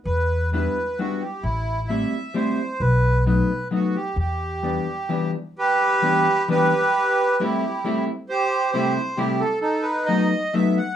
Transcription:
<<
  \new Staff \with { instrumentName = "Accordion" } { \time 3/4 \key e \minor \tempo 4 = 132 << { b'4 b'4 fis'8 g'8 | e'4 e''4 c''4 | b'4 b'4 fis'8 g'8 | g'2~ g'8 r8 |
b'2 b'4~ | b'4 g'4. r8 | c''4 c''4 g'8 a'8 | a'8 b'8 dis''4 e''8 fis''8 | } \\ { r2. | r2. | r2. | r2. |
g'2 g'4~ | g'4 e'4. r8 | g'4. r4. | dis'4. r4. | } >> }
  \new Staff \with { instrumentName = "Hollow-body jazz guitar" } { \time 3/4 \key e \minor r4 <g b d' e'>8 r8 <g b d' e'>8 r8 | r4 <g a c' e'>8 r8 <g a c' e'>8 r8 | r4 <fis a b dis'>8 r8 <fis a b dis'>8 r8 | r4 <e g b d'>8 r8 <e g b d'>8 r8 |
r4 <e g b d'>8 r8 <e g b d'>8 r8 | r4 <g a c' e'>8 r8 <g a c' e'>8 r8 | r4 <c g a c' e'>8 r8 <c g a c' e'>8 r8 | r4 <fis a b dis'>8 r8 <fis a b dis'>8 r8 | }
  \new Staff \with { instrumentName = "Upright bass" } { \clef bass \time 3/4 \key e \minor e,2 r4 | a,,2 r4 | b,,2 r4 | e,2 r4 |
r2. | r2. | r2. | r2. | }
>>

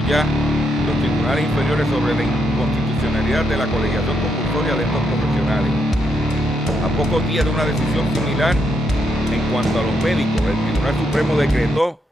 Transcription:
<<
  \new Staff \with { instrumentName = "Distorted electric guitar" } { \clef bass \time 4/4 \key d \minor \tempo 4 = 81 <d, a, d>2~ <d, a, d>8 <d, a, d>8 <d, a, d>4 | <d, a, d>2~ <d, a, d>8 <d, a, d>8 <d, a, d>4 | <d, a, d>2~ <d, a, d>8 <d, a, d>8 <d, a, d>4 | <d, a, d>2~ <d, a, d>8 <d, a, d>8 <d, a, d>4 | }
  \new Staff \with { instrumentName = "Distorted electric guitar" } { \clef bass \time 4/4 \key d \minor <d, a, d>1 | <d, a, d>1 | <d, a, d>1 | <d, a, d>1 | }
  \new Staff \with { instrumentName = "Picked electric bass" } { \clef bass \time 4/4 \key d \minor d,,4 f,,4 a,,8 bes,,8 c,4 | d,,4 f,,4 a,,8 bes,,8 c,4 | d,,4 f,,4 a,,8 bes,,8 c,4 | d,,4 f,,4 a,,8 bes,,8 c,4 | }
  \new DrumStaff \with { instrumentName = "Drums" } \drummode { \time 4/4 r4 r4 r4 r4 | r4 r4 r4 r4 | <bd cymr>8 cymr8 <cymr sn>8 cymr8 <bd cymr>8 cymr8 <cymr sn>8 <bd cymr>8 | <bd cymr>8 cymr8 <cymr sn>8 cymr8 <bd cymr>8 <bd cymr>8 <cymr sn>8 <bd cymr>8 | }
>>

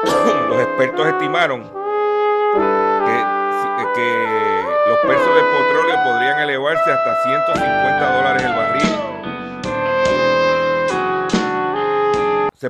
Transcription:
<<
  \new Staff \with { instrumentName = "Flugelhorn" } { \time 6/8 \key e \minor \tempo 4. = 48 d''8 c''8 fis'8 r8 gis'4 | a'8 g'4 b'8 a'8 d''8 | b'4 fis''8 r8 e''4 | g''8 fis''8 e''4 r8 c''8~ |
c''4 fis'8 fis'8 gis'4 | }
  \new Staff \with { instrumentName = "Grand piano" } { \time 6/8 \key e \minor <e c' d' gis' c''>2. | <g d' e' a' b'>2. | <e c' d' gis' b'>2. | <d' e' a' d''>2. |
<c' d' fis' gis' c''>2. | }
  \new Staff \with { instrumentName = "Clean electric guitar" } { \time 6/8 \key e \minor r2. | r2. | r2. | g8 b8 a'8 e'8 b8 d'16 e'16 |
e8 c'8 gis'8 d'8 c'8 d'8 | }
  \new Staff \with { instrumentName = "Analog synth bass" } { \clef bass \time 6/8 \key e \minor r2. | r2. | r2. | g,,2 fis,,8 ees,,8 |
e,,4 fis,,4. fis,,8 | }
  \new DrumStaff \with { instrumentName = "Drums" } \drummode { \time 6/8 r4. r4. | r4. r4. | r4. r4. | <hh bd>4 <hh bd>8 <hh sn>4 <hh bd>8 |
<hh bd>4 hh8 <hh sn>4 <hh bd>8 | }
>>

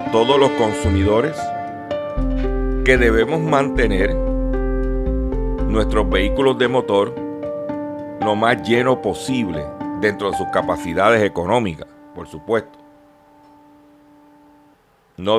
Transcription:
<<
  \new Staff \with { instrumentName = "Felt piano" } { \time 4/4 \key f \major \tempo 4 = 114 d'8 a'8 r8 d'8 d''8 f''8 r8 d''8 | c'8 g'8 r8 c'8 a'8 c'8 r8 c''8 | c'8 g'8 r8 c'8 a'8 c'8 r8 c''8 | d'8 bes'8 r8 d'8 d''8 d'8 r8 g''8 |
d'8 bes'8 r8 d'8 d''8 d'8 r8 g''8 | d'8 r2. r8 | r1 | }
  \new Staff \with { instrumentName = "Cello" } { \time 4/4 \key f \major d'2. r4 | r1 | r1 | r1 |
r1 | r1 | r1 | }
  \new Staff \with { instrumentName = "Analog synth bass" } { \clef bass \time 4/4 \key f \major r4. f,8 r2 | f,,4. a,,8 r4 f,,4~ | f,,4. a,,8 f,,8 g,,4. | r1 |
r1 | r1 | r1 | }
>>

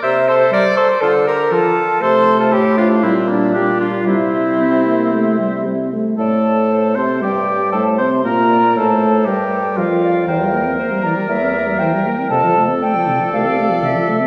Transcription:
<<
  \new Staff \with { instrumentName = "Flute" } { \time 4/4 \key g \dorian \tempo 4 = 118 e'''8 c'''8 d'''8 c'''8 a''8 bes''8 a''4 | c'''8. a''16 g''8 f''8 e''8 d''8 g''8 f''8 | e''2. r4 | a''4. c'''8 g''4 a''8 c'''8 |
bes''4 a''4 g''4 f''4 | g''4. bes''8 e''4 g''4 | a''8 r8 g''4 f''4 e''4 | }
  \new Staff \with { instrumentName = "Clarinet" } { \time 4/4 \key g \dorian e''8 c''8 d''8 c''8 a'8 bes'8 a'4 | c''8. a'16 g'8 f'8 e'8 d'8 g'8 f'8 | e'2. r4 | d''4 c''8 a'8 d''4 c''4 |
bes'8 d''8 c''4 bes'8 a'8 bes'8 d''8 | c''8 bes'8 c''8 d''4. c''8 bes'8 | a'8 r8 d''2. | }
  \new Staff \with { instrumentName = "Oboe" } { \time 4/4 \key g \dorian c''8 a'8 bes'8 a'8 f'8 g'8 f'4 | a'8. f'16 e'8 d'8 c'8 bes8 d'8 d'8 | c'2. r4 | a'4. c''8 g'4 a'8 c''8 |
bes'4 a'4 g'4 f'4 | bes'1 | a'1 | }
  \new Staff \with { instrumentName = "French horn" } { \time 4/4 \key g \dorian r4 g8. r4 r16 f8. r16 | a2 g4 g4 | g4 c'8 bes8 a8 g8 c'8 a8 | a4. c'8 g4 a8 c'8 |
bes4 a4 g4 f4 | e16 g16 bes16 c'16 bes16 g16 e16 g16 bes16 c'16 bes16 g16 e16 g16 bes16 c'16 | c16 f16 a16 c'16 a16 f16 c16 f16 a16 c'16 a16 f16 c16 f16 a16 c'16 | }
  \new Staff \with { instrumentName = "Bassoon" } { \clef bass \time 4/4 \key g \dorian c4 r4 d4 r4 | c4 a,4 bes,2 | c2.~ c8 r8 | a,4. c8 g,4 a,8 c8 |
bes,4 a,4 g,4 f,4 | e,4 r4 e,4 r4 | f,4 r4 c,4 r4 | }
>>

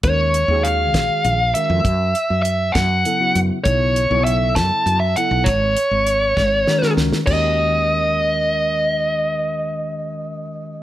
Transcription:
<<
  \new Staff \with { instrumentName = "Lead electric guitar" } { \time 6/8 \key ees \minor \tempo 4. = 66 des''4 f''4. fes''8~ | fes''4 fes''8 ges''4 r8 | cis''4 e''8 a''8. e''16 fis''8 | des''2~ des''8 r8 |
ees''2.~ | ees''2. | }
  \new Staff \with { instrumentName = "Tine electric piano" } { \time 6/8 \key ees \minor <ees aes des' ges' bes'>8 r16 <ees aes des' ges' aes'>4. r16 <ees aes des' ges' bes'>8 | r2 <des ges ces' fes' a'>16 <des ges ces' fes' ges'>8 r16 | <cis fis b e' a'>8 r16 <cis fis b e' a'>4. r16 <cis fis b e' a'>8 | r2 <ees aes des' ges' bes'>16 <ees aes des' ges' bes'>8 r16 |
<ees aes des' ges' bes'>2.~ | <ees aes des' ges' bes'>2. | }
  \new Staff \with { instrumentName = "Fretless electric bass" } { \clef bass \time 6/8 \key ees \minor ees,8. ees,8. bes,,16 r16 bes,,8 r16 f,16 | ges,8 r16 ges,8. ges,8 r8 ges,16 r16 | b,,8. b,,8. fis,16 r16 fis,8 r16 b,,16 | aes,,8 r16 aes,,8. aes,,8 r8 des,16 r16 |
ees,2.~ | ees,2. | }
  \new DrumStaff \with { instrumentName = "Drums" } \drummode { \time 6/8 <hh bd>8 hh8 hh8 <hh bd sn>8 hh8 hh8 | <hh bd>8 hh8 hh8 <hh bd sn>8 hh8 hh8 | <hh bd>8 hh8 hh8 <hh bd sn>8 hh8 hh8 | <hh bd>8 hh8 hh8 <bd sn>8 sn16 sn16 sn16 sn16 |
<cymc bd>4. r4. | r4. r4. | }
>>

